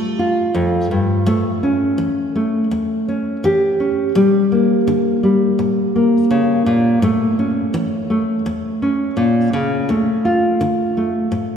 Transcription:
0, 0, Header, 1, 2, 480
1, 0, Start_track
1, 0, Tempo, 718563
1, 847, Time_signature, 4, 2, 24, 8
1, 7722, End_track
2, 0, Start_track
2, 0, Title_t, "Nylon-string guitar"
2, 0, Program_c, 0, 24
2, 0, Note_on_c, 0, 45, 52
2, 0, Note_on_c, 0, 57, 45
2, 0, Note_on_c, 0, 65, 51
2, 121, Note_off_c, 0, 65, 0
2, 129, Note_on_c, 0, 65, 50
2, 313, Note_off_c, 0, 45, 0
2, 363, Note_on_c, 0, 41, 51
2, 605, Note_off_c, 0, 41, 0
2, 608, Note_on_c, 0, 43, 46
2, 821, Note_off_c, 0, 65, 0
2, 840, Note_off_c, 0, 57, 0
2, 845, Note_on_c, 0, 45, 61
2, 848, Note_off_c, 0, 43, 0
2, 848, Note_on_c, 0, 57, 52
2, 1089, Note_on_c, 0, 61, 46
2, 1280, Note_off_c, 0, 45, 0
2, 1323, Note_on_c, 0, 52, 53
2, 1565, Note_off_c, 0, 57, 0
2, 1573, Note_on_c, 0, 57, 53
2, 1760, Note_off_c, 0, 52, 0
2, 1813, Note_on_c, 0, 40, 49
2, 2053, Note_off_c, 0, 61, 0
2, 2061, Note_on_c, 0, 61, 51
2, 2245, Note_off_c, 0, 40, 0
2, 2298, Note_on_c, 0, 52, 53
2, 2304, Note_on_c, 0, 67, 49
2, 2530, Note_off_c, 0, 61, 0
2, 2538, Note_on_c, 0, 61, 46
2, 2728, Note_off_c, 0, 52, 0
2, 2747, Note_off_c, 0, 57, 0
2, 2747, Note_off_c, 0, 61, 0
2, 2751, Note_off_c, 0, 67, 0
2, 2774, Note_on_c, 0, 46, 64
2, 2778, Note_on_c, 0, 55, 53
2, 3019, Note_on_c, 0, 58, 45
2, 3207, Note_off_c, 0, 46, 0
2, 3257, Note_on_c, 0, 50, 57
2, 3488, Note_off_c, 0, 55, 0
2, 3496, Note_on_c, 0, 55, 47
2, 3687, Note_off_c, 0, 50, 0
2, 3733, Note_on_c, 0, 46, 52
2, 3971, Note_off_c, 0, 58, 0
2, 3979, Note_on_c, 0, 58, 46
2, 4165, Note_off_c, 0, 46, 0
2, 4212, Note_on_c, 0, 49, 50
2, 4449, Note_off_c, 0, 49, 0
2, 4451, Note_on_c, 0, 46, 45
2, 4666, Note_off_c, 0, 58, 0
2, 4688, Note_off_c, 0, 46, 0
2, 4691, Note_on_c, 0, 45, 63
2, 4693, Note_off_c, 0, 55, 0
2, 4698, Note_on_c, 0, 57, 54
2, 4936, Note_on_c, 0, 61, 48
2, 5122, Note_off_c, 0, 45, 0
2, 5170, Note_on_c, 0, 52, 57
2, 5409, Note_off_c, 0, 57, 0
2, 5411, Note_on_c, 0, 57, 44
2, 5601, Note_off_c, 0, 52, 0
2, 5651, Note_on_c, 0, 40, 53
2, 5885, Note_off_c, 0, 61, 0
2, 5893, Note_on_c, 0, 61, 50
2, 6080, Note_off_c, 0, 40, 0
2, 6124, Note_on_c, 0, 46, 48
2, 6364, Note_off_c, 0, 46, 0
2, 6368, Note_on_c, 0, 49, 47
2, 6579, Note_off_c, 0, 61, 0
2, 6606, Note_off_c, 0, 49, 0
2, 6606, Note_on_c, 0, 38, 62
2, 6608, Note_off_c, 0, 57, 0
2, 6611, Note_on_c, 0, 57, 50
2, 6847, Note_on_c, 0, 65, 51
2, 7035, Note_off_c, 0, 38, 0
2, 7086, Note_on_c, 0, 50, 57
2, 7326, Note_off_c, 0, 57, 0
2, 7328, Note_on_c, 0, 57, 47
2, 7514, Note_off_c, 0, 50, 0
2, 7559, Note_on_c, 0, 45, 55
2, 7722, Note_off_c, 0, 45, 0
2, 7722, Note_off_c, 0, 57, 0
2, 7722, Note_off_c, 0, 65, 0
2, 7722, End_track
0, 0, End_of_file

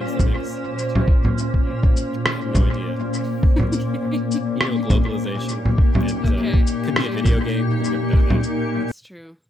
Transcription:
0, 0, Header, 1, 3, 480
1, 0, Start_track
1, 0, Tempo, 588235
1, 880, Time_signature, 4, 2, 24, 8
1, 7275, End_track
2, 0, Start_track
2, 0, Title_t, "Ambient pad"
2, 0, Program_c, 0, 92
2, 0, Note_on_c, 0, 46, 76
2, 0, Note_on_c, 0, 58, 94
2, 0, Note_on_c, 0, 61, 80
2, 0, Note_on_c, 0, 65, 74
2, 0, Note_on_c, 0, 72, 69
2, 2800, Note_off_c, 0, 65, 0
2, 3184, Note_on_c, 0, 63, 77
2, 3441, Note_off_c, 0, 72, 0
2, 3641, Note_on_c, 0, 67, 84
2, 4423, Note_off_c, 0, 61, 0
2, 5052, Note_on_c, 0, 70, 78
2, 7275, Note_off_c, 0, 46, 0
2, 7275, Note_off_c, 0, 58, 0
2, 7275, Note_off_c, 0, 63, 0
2, 7275, Note_off_c, 0, 67, 0
2, 7275, Note_off_c, 0, 70, 0
2, 7275, End_track
3, 0, Start_track
3, 0, Title_t, "Drums"
3, 159, Note_on_c, 9, 64, 75
3, 159, Note_on_c, 9, 82, 53
3, 160, Note_on_c, 9, 36, 106
3, 241, Note_off_c, 9, 36, 0
3, 241, Note_off_c, 9, 64, 0
3, 241, Note_off_c, 9, 82, 0
3, 640, Note_on_c, 9, 82, 54
3, 722, Note_off_c, 9, 82, 0
3, 778, Note_on_c, 9, 64, 77
3, 860, Note_off_c, 9, 64, 0
3, 879, Note_on_c, 9, 36, 120
3, 961, Note_off_c, 9, 36, 0
3, 1018, Note_on_c, 9, 64, 76
3, 1100, Note_off_c, 9, 64, 0
3, 1126, Note_on_c, 9, 82, 52
3, 1207, Note_off_c, 9, 82, 0
3, 1256, Note_on_c, 9, 36, 61
3, 1338, Note_off_c, 9, 36, 0
3, 1496, Note_on_c, 9, 36, 107
3, 1577, Note_off_c, 9, 36, 0
3, 1604, Note_on_c, 9, 82, 51
3, 1685, Note_off_c, 9, 82, 0
3, 1841, Note_on_c, 9, 37, 94
3, 1922, Note_off_c, 9, 37, 0
3, 2079, Note_on_c, 9, 36, 110
3, 2081, Note_on_c, 9, 64, 75
3, 2081, Note_on_c, 9, 82, 54
3, 2161, Note_off_c, 9, 36, 0
3, 2162, Note_off_c, 9, 64, 0
3, 2162, Note_off_c, 9, 82, 0
3, 2558, Note_on_c, 9, 82, 51
3, 2639, Note_off_c, 9, 82, 0
3, 2799, Note_on_c, 9, 36, 114
3, 2881, Note_off_c, 9, 36, 0
3, 2933, Note_on_c, 9, 64, 75
3, 3014, Note_off_c, 9, 64, 0
3, 3039, Note_on_c, 9, 82, 49
3, 3120, Note_off_c, 9, 82, 0
3, 3519, Note_on_c, 9, 82, 51
3, 3601, Note_off_c, 9, 82, 0
3, 3759, Note_on_c, 9, 37, 92
3, 3840, Note_off_c, 9, 37, 0
3, 3998, Note_on_c, 9, 64, 76
3, 3998, Note_on_c, 9, 82, 50
3, 3999, Note_on_c, 9, 36, 106
3, 4080, Note_off_c, 9, 64, 0
3, 4080, Note_off_c, 9, 82, 0
3, 4081, Note_off_c, 9, 36, 0
3, 4476, Note_on_c, 9, 82, 50
3, 4557, Note_off_c, 9, 82, 0
3, 4614, Note_on_c, 9, 64, 73
3, 4696, Note_off_c, 9, 64, 0
3, 4718, Note_on_c, 9, 36, 116
3, 4800, Note_off_c, 9, 36, 0
3, 4855, Note_on_c, 9, 64, 77
3, 4937, Note_off_c, 9, 64, 0
3, 4962, Note_on_c, 9, 82, 49
3, 5043, Note_off_c, 9, 82, 0
3, 5095, Note_on_c, 9, 36, 58
3, 5176, Note_off_c, 9, 36, 0
3, 5334, Note_on_c, 9, 36, 99
3, 5415, Note_off_c, 9, 36, 0
3, 5441, Note_on_c, 9, 82, 51
3, 5523, Note_off_c, 9, 82, 0
3, 5681, Note_on_c, 9, 37, 90
3, 5763, Note_off_c, 9, 37, 0
3, 5916, Note_on_c, 9, 36, 99
3, 5920, Note_on_c, 9, 64, 80
3, 5920, Note_on_c, 9, 82, 50
3, 5998, Note_off_c, 9, 36, 0
3, 6002, Note_off_c, 9, 64, 0
3, 6002, Note_off_c, 9, 82, 0
3, 6397, Note_on_c, 9, 82, 51
3, 6479, Note_off_c, 9, 82, 0
3, 6636, Note_on_c, 9, 36, 111
3, 6718, Note_off_c, 9, 36, 0
3, 6775, Note_on_c, 9, 64, 79
3, 6856, Note_off_c, 9, 64, 0
3, 6880, Note_on_c, 9, 82, 50
3, 6962, Note_off_c, 9, 82, 0
3, 7275, End_track
0, 0, End_of_file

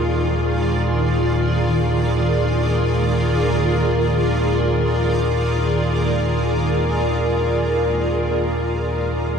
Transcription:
0, 0, Header, 1, 4, 480
1, 0, Start_track
1, 0, Tempo, 500000
1, 9013, End_track
2, 0, Start_track
2, 0, Title_t, "Ambient pad"
2, 0, Program_c, 0, 92
2, 0, Note_on_c, 0, 51, 74
2, 0, Note_on_c, 0, 65, 84
2, 0, Note_on_c, 0, 68, 83
2, 0, Note_on_c, 0, 70, 79
2, 0, Note_on_c, 0, 74, 77
2, 9013, Note_off_c, 0, 51, 0
2, 9013, Note_off_c, 0, 65, 0
2, 9013, Note_off_c, 0, 68, 0
2, 9013, Note_off_c, 0, 70, 0
2, 9013, Note_off_c, 0, 74, 0
2, 9013, End_track
3, 0, Start_track
3, 0, Title_t, "Singing bowl"
3, 0, Program_c, 1, 14
3, 0, Note_on_c, 1, 65, 70
3, 9013, Note_off_c, 1, 65, 0
3, 9013, End_track
4, 0, Start_track
4, 0, Title_t, "Synth drone"
4, 0, Program_c, 2, 95
4, 0, Note_on_c, 2, 39, 67
4, 0, Note_on_c, 2, 46, 69
4, 9013, Note_off_c, 2, 39, 0
4, 9013, Note_off_c, 2, 46, 0
4, 9013, End_track
0, 0, End_of_file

